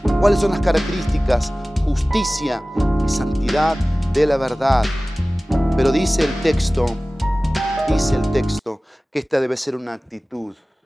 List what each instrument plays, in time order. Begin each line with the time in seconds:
0.03 fingered electric bass B1, felt piano D#3 G#3 C#4, kick
0.08 felt piano F4, closed hi-hat
0.28 closed hi-hat
0.41 closed hi-hat
0.60 kick, closed hi-hat
0.77 snare, clap, closed hi-hat
1.07 fingered electric bass C#2, kick, closed hi-hat
1.30 closed hi-hat
1.43 closed hi-hat
1.65 closed hi-hat
1.76 fingered electric bass D#2, kick, closed hi-hat
1.98 fingered electric bass C#2, closed hi-hat
2.11 felt piano B5
2.75 felt piano D#3 G#3 C#4, kick
2.79 fingered electric bass D#2, felt piano F4, closed hi-hat
3.00 closed hi-hat
3.14 closed hi-hat
3.33 kick, closed hi-hat
3.49 snare, clap, closed hi-hat
3.70 closed hi-hat
3.80 fingered electric bass F2, kick, closed hi-hat
4.02 closed hi-hat
4.15 closed hi-hat
4.48 closed hi-hat
4.70 fingered electric bass F#2, kick, closed hi-hat
4.83 snare, clap, closed hi-hat
5.07 closed hi-hat
5.16 fingered electric bass F2, closed hi-hat
5.39 closed hi-hat
5.49 fingered electric bass D#2, felt piano D#3 G3 A#3, kick, closed hi-hat
5.53 felt piano C#4 E4
5.72 closed hi-hat
5.85 closed hi-hat
6.05 kick, closed hi-hat
6.21 snare, clap, closed hi-hat
6.42 closed hi-hat
6.53 fingered electric bass E2, kick, closed hi-hat
6.74 closed hi-hat
6.87 closed hi-hat
7.20 felt piano A#5, kick, closed hi-hat
7.44 fingered electric bass D#2, closed hi-hat
7.55 felt piano G5, snare, clap, closed hi-hat
7.77 felt piano D#5, closed hi-hat
7.88 fingered electric bass G#1, felt piano D#3 G#3 C#5, kick, closed hi-hat
7.92 felt piano C#4 F4
8.10 closed hi-hat
8.24 closed hi-hat
8.44 closed hi-hat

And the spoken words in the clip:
¿Cuáles son las características? Justicia y santidad de la verdad. Pero dice el texto, dice el texto que esta debe ser una actitud